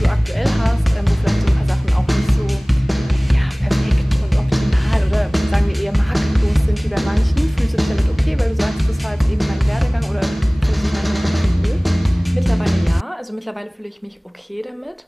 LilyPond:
<<
  \new Staff \with { instrumentName = "Fingered electric bass" } { \clef bass \time 4/4 \key d \minor \tempo 4 = 147 a,,8 r16 a,,16 a,,8 a,,8. r16 a,,8 a,,8 c,8~ | c,8 r16 c,16 c,8 c,8. r16 c,8 c,8 c,8 | c,8 r16 c,16 c,8 c,8. r16 c,8 c,8 c,8 | d,8 r16 d,16 d,8 d,8. r16 d,8 d,8 d,8 |
d,8 r16 d,16 d,8 d,8. r16 d,8 d,8 d,8 | d,8 d,8. r16 d,8 d,8 d,8 d,8 c,8 | d,8 d,8. r16 d,8 d,8 d,8 d,8 e,8 | f,8 r16 f,16 f,8 f,8 f,8 f,8 f,8 e,8 | }
  \new DrumStaff \with { instrumentName = "Drums" } \drummode { \time 4/4 <hh bd>8 hh8 <hh sn>8 <hh bd>8 <hh bd>8 <hh bd sn>8 <hh sn>8 <hh bd>8 | hh8 <hh bd>8 <hh sn>8 <hh bd>8 hh8 <hh bd>8 <hh sn>8 <hho bd>8 | <hh bd>8 hh8 <hh sn>8 <hh bd>8 <hh bd>8 <hh bd>8 <hh sn>8 <hho bd>8 | <hh bd>8 <hh bd>8 <hh sn>8 <hh bd>8 hh8 <hh bd>8 <hh sn>8 <hho bd>8 |
<hh bd>8 hh8 <hh sn>8 <hh bd>8 <hh bd>8 <hh bd>8 <hh sn>8 <hh bd>8 | <hh bd>8 <hh bd>8 <hh sn>8 <hh bd>8 hh8 <hh bd>8 <hh sn>8 <hho bd>8 | <hh bd>8 hh8 <hh sn>8 <hh bd>8 <bd sn>16 sn16 sn16 sn16 sn16 sn16 sn16 sn16 | <hh bd>8 <hh bd>8 <hh sn>8 <hh bd>8 hh8 <hh bd sn>8 <hh sn>8 <hho bd>8 | }
>>